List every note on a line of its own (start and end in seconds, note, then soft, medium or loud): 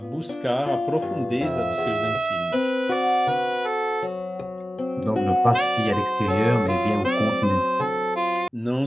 0.00 0.58 G2 medium
0.00 2.12 B3 medium
0.00 0.29 D4 medium
0.00 0.65 F4 medium
0.29 2.53 D4 medium
0.66 2.11 F4 medium
1.02 1.40 G2 medium
1.41 1.77 F2 medium
1.45 2.56 E5 loud
1.78 2.14 E2 medium
2.15 2.83 D2 medium
2.53 4.77 C4 medium
2.53 2.95 B4 medium
2.89 5.15 F#4 medium
2.93 3.30 D5 medium
3.27 3.95 D3 medium
3.27 3.69 B4 medium
3.67 4.03 A4 loud
4.02 6.28 F#3 medium
4.39 5.07 D2 medium
4.78 6.61 C4 medium
5.16 6.61 F#4 medium
5.53 6.20 D3 medium
5.53 5.91 D5 loud
5.93 6.31 C5 medium
6.29 8.48 F#3 medium
6.29 6.65 A4 medium
6.66 7.34 D2 medium
6.66 7.03 F4 medium
7.05 8.48 C4 medium
7.05 7.45 D5 medium
7.44 7.83 C5 medium
7.80 8.47 D3 medium
7.80 8.15 A4 loud
8.16 8.48 F4 medium